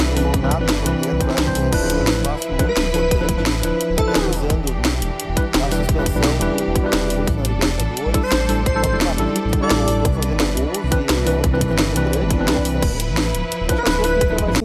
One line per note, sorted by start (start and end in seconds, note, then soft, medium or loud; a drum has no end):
0.00 0.15 C2 loud
0.00 1.70 E3 medium
0.00 1.69 D4 medium
0.00 1.70 B4 medium
0.16 0.32 C2 medium
0.16 0.26 E3 medium
0.16 0.27 C4 medium
0.16 0.27 D4 medium
0.16 0.27 B4 medium
0.16 open hi-hat medium
0.34 0.62 C2 loud
0.34 kick loud
0.34 closed hi-hat medium
0.42 0.48 E3 medium
0.42 0.49 C4 medium
0.42 0.49 D4 medium
0.42 0.49 B4 loud
0.51 kick medium
0.51 closed hi-hat loud
0.60 0.85 G1 loud
0.60 0.66 E3 medium
0.60 0.66 C4 medium
0.60 0.66 D4 medium
0.60 0.66 B4 medium
0.69 snare loud
0.69 closed hi-hat medium
0.85 0.94 C2 loud
0.85 1.19 E3 medium
0.85 1.19 C4 medium
0.85 1.19 D4 medium
0.85 1.19 B4 medium
0.85 closed hi-hat loud
1.03 closed hi-hat medium
1.12 1.20 C2 loud
1.20 1.44 E3 medium
1.20 1.45 C4 medium
1.20 1.45 D4 medium
1.20 1.45 C5 medium
1.20 kick loud
1.20 closed hi-hat loud
1.30 snare soft
1.38 1.54 C2 loud
1.38 snare loud
1.38 closed hi-hat medium
1.46 1.71 E3 medium
1.46 1.71 C4 medium
1.46 1.71 D4 medium
1.46 1.72 C5 medium
1.46 kick medium
1.55 1.71 C2 medium
1.55 open hi-hat medium
1.71 2.00 D1 loud
1.71 2.24 F3 loud
1.71 4.30 F3 medium
1.71 2.24 D4 medium
1.71 4.30 E4 medium
1.71 2.25 E4 loud
1.71 4.30 B4 medium
1.71 2.25 B4 loud
1.71 kick loud
1.71 closed hi-hat medium
1.71 crash loud
1.90 closed hi-hat loud
1.99 2.23 A1 medium
2.07 snare loud
2.07 closed hi-hat medium
2.25 2.33 D1 loud
2.25 closed hi-hat loud
2.42 closed hi-hat medium
2.51 2.59 D1 loud
2.59 2.65 F3 medium
2.59 2.66 D4 medium
2.59 2.66 E4 medium
2.59 2.66 B4 loud
2.59 kick loud
2.59 closed hi-hat loud
2.68 2.89 B4 loud
2.77 2.92 D1 loud
2.77 snare loud
2.77 closed hi-hat medium
2.93 3.10 D1 medium
2.93 3.04 F3 medium
2.93 3.04 D4 medium
2.93 3.04 E4 medium
2.93 3.15 B4 loud
2.93 3.04 B4 medium
2.93 open hi-hat medium
3.11 3.39 D1 loud
3.11 kick loud
3.11 closed hi-hat medium
3.20 3.26 F3 medium
3.20 3.26 D4 medium
3.20 3.26 E4 medium
3.20 3.26 B4 loud
3.29 kick medium
3.29 closed hi-hat loud
3.37 3.62 A1 loud
3.37 3.43 F3 medium
3.37 3.43 D4 medium
3.37 3.44 E4 medium
3.37 3.44 B4 medium
3.46 snare loud
3.46 closed hi-hat medium
3.62 3.72 D1 loud
3.62 4.04 F3 medium
3.62 4.05 D4 medium
3.62 4.05 E4 medium
3.62 4.06 B4 medium
3.62 closed hi-hat loud
3.81 closed hi-hat medium
3.90 3.97 D1 loud
3.98 4.24 A4 loud
3.98 kick loud
3.98 closed hi-hat loud
4.06 4.31 F3 medium
4.06 4.32 D4 medium
4.06 4.32 E4 medium
4.06 4.32 B4 medium
4.15 4.34 D1 loud
4.15 snare loud
4.15 closed hi-hat medium
4.33 4.48 E1 medium
4.33 7.25 E3 medium
4.33 12.78 D4 medium
4.33 7.25 G4 medium
4.33 open hi-hat medium
4.50 4.78 E1 loud
4.50 kick loud
4.50 closed hi-hat medium
4.67 closed hi-hat loud
4.77 5.01 B1 medium
4.85 snare loud
4.85 closed hi-hat medium
5.02 5.10 E1 loud
5.02 closed hi-hat loud
5.20 closed hi-hat medium
5.29 5.36 E1 loud
5.36 5.43 G3 medium
5.36 5.43 D4 medium
5.36 5.43 E4 medium
5.36 5.44 B4 loud
5.36 kick loud
5.36 closed hi-hat loud
5.54 5.70 E1 loud
5.54 snare loud
5.54 closed hi-hat medium
5.71 5.87 E1 medium
5.71 5.81 G3 medium
5.71 5.81 D4 medium
5.71 5.82 E4 medium
5.71 5.82 B4 medium
5.71 open hi-hat medium
5.89 6.17 E1 loud
5.89 kick loud
5.89 closed hi-hat medium
5.97 6.03 G3 medium
5.97 6.04 D4 medium
5.97 6.04 E4 medium
5.97 6.04 B4 loud
6.06 kick medium
6.06 closed hi-hat loud
6.15 6.40 B1 medium
6.15 6.21 G3 medium
6.15 6.21 D4 medium
6.15 6.21 E4 medium
6.15 6.22 B4 medium
6.24 snare loud
6.24 closed hi-hat medium
6.40 6.49 E1 loud
6.40 6.82 G3 medium
6.40 6.82 D4 medium
6.40 6.83 E4 medium
6.40 6.83 B4 medium
6.40 closed hi-hat medium
6.58 closed hi-hat medium
6.67 6.75 E1 loud
6.75 kick loud
6.75 closed hi-hat loud
6.83 7.26 G3 medium
6.83 7.26 D4 medium
6.83 7.27 E4 medium
6.83 7.27 B4 medium
6.93 7.09 E1 loud
6.93 snare loud
6.93 closed hi-hat medium
7.10 7.26 E1 medium
7.10 open hi-hat medium
7.27 7.55 A1 loud
7.27 10.02 G3 medium
7.27 10.02 A4 medium
7.27 kick loud
7.27 closed hi-hat medium
7.45 closed hi-hat medium
7.54 7.78 E1 loud
7.62 snare loud
7.62 closed hi-hat medium
7.80 7.88 A1 loud
7.80 closed hi-hat medium
7.97 closed hi-hat medium
8.06 8.13 A1 loud
8.13 8.20 G3 medium
8.13 8.20 D4 medium
8.13 8.21 E4 medium
8.13 8.21 A4 loud
8.13 kick loud
8.13 closed hi-hat loud
8.23 8.44 C5 medium
8.32 8.47 A1 loud
8.32 snare loud
8.32 closed hi-hat medium
8.48 8.65 A1 medium
8.48 8.59 G3 medium
8.48 8.59 D4 medium
8.48 8.59 E4 medium
8.48 8.59 A4 medium
8.48 open hi-hat medium
8.66 8.94 A1 loud
8.66 8.93 C5 loud
8.66 kick loud
8.66 closed hi-hat medium
8.75 8.81 G3 medium
8.75 8.81 D4 medium
8.75 8.81 E4 medium
8.75 8.81 A4 loud
8.84 kick medium
8.84 closed hi-hat medium
8.92 9.17 E1 medium
8.92 8.98 G3 medium
8.92 8.98 D4 medium
8.92 8.99 E4 medium
8.92 8.99 A4 medium
9.01 snare loud
9.01 closed hi-hat medium
9.17 9.27 A1 loud
9.17 9.59 G3 medium
9.17 9.60 D4 medium
9.17 9.60 E4 medium
9.17 9.61 A4 medium
9.17 closed hi-hat medium
9.36 closed hi-hat medium
9.45 9.52 A1 loud
9.53 kick loud
9.53 closed hi-hat medium
9.61 10.03 G3 medium
9.61 10.04 D4 medium
9.61 10.04 E4 medium
9.61 10.05 A4 loud
9.61 9.88 D5 loud
9.70 9.86 A1 loud
9.70 snare loud
9.70 closed hi-hat medium
9.88 10.03 A1 medium
9.88 open hi-hat medium
10.05 10.33 C2 loud
10.05 12.80 E3 medium
10.05 14.60 B4 medium
10.05 kick loud
10.05 closed hi-hat medium
10.22 closed hi-hat medium
10.31 10.56 G1 loud
10.40 snare loud
10.40 closed hi-hat medium
10.57 10.65 C2 loud
10.57 closed hi-hat medium
10.74 closed hi-hat medium
10.83 10.91 C2 loud
10.91 10.98 E3 loud
10.91 10.98 C4 medium
10.91 10.98 D4 medium
10.91 10.98 B4 loud
10.91 kick loud
10.91 closed hi-hat medium
11.09 11.25 C2 loud
11.09 snare loud
11.09 closed hi-hat medium
11.26 11.42 C2 medium
11.26 11.36 E3 medium
11.26 11.36 C4 medium
11.26 11.37 D4 medium
11.26 11.37 B4 medium
11.26 open hi-hat medium
11.44 11.72 C2 loud
11.44 kick loud
11.44 closed hi-hat medium
11.52 11.58 E3 medium
11.52 11.58 C4 medium
11.52 11.59 D4 medium
11.52 11.59 B4 loud
11.61 kick medium
11.61 closed hi-hat loud
11.69 11.94 G1 medium
11.69 11.76 E3 medium
11.69 11.76 C4 medium
11.69 11.76 D4 medium
11.69 11.76 B4 medium
11.79 snare loud
11.79 closed hi-hat medium
11.94 12.24 C2 loud
11.94 12.37 E3 medium
11.94 12.37 C4 medium
11.94 12.38 D4 medium
11.94 12.38 B4 medium
11.94 closed hi-hat loud
12.13 closed hi-hat medium
12.13 swell medium
12.22 12.49 G1 loud
12.30 kick loud
12.30 closed hi-hat loud
12.38 12.81 E3 medium
12.38 12.81 C4 medium
12.38 12.82 D4 medium
12.38 12.82 B4 medium
12.48 12.56 C2 loud
12.48 snare loud
12.48 closed hi-hat medium
12.57 kick medium
12.65 12.81 C2 medium
12.65 open hi-hat medium
12.82 13.10 D1 loud
12.82 14.60 F3 medium
12.82 14.60 E4 medium
12.82 kick loud
12.82 closed hi-hat medium
12.82 crash medium
13.00 closed hi-hat loud
13.09 13.33 A1 loud
13.17 snare loud
13.17 closed hi-hat medium
13.34 13.43 D1 loud
13.34 closed hi-hat loud
13.52 closed hi-hat medium
13.61 13.68 D1 loud
13.68 13.75 F3 medium
13.68 13.75 D4 medium
13.68 13.76 E4 medium
13.68 13.76 B4 loud
13.68 kick loud
13.68 closed hi-hat loud
13.78 13.99 B4 loud
13.86 14.02 D1 loud
13.86 snare loud
13.86 closed hi-hat medium
14.03 14.20 D1 medium
14.03 14.14 F3 medium
14.03 14.14 D4 medium
14.03 14.14 E4 medium
14.03 14.25 B4 loud
14.03 14.14 B4 medium
14.03 open hi-hat medium
14.21 14.49 D1 loud
14.21 kick loud
14.21 closed hi-hat medium
14.29 14.36 F3 medium
14.29 14.36 D4 medium
14.29 14.36 E4 medium
14.29 14.36 B4 loud
14.38 kick medium
14.38 closed hi-hat loud
14.47 14.60 A1 loud
14.47 14.53 F3 medium
14.47 14.53 D4 medium
14.47 14.54 E4 medium
14.47 14.54 B4 medium
14.56 snare loud
14.56 closed hi-hat medium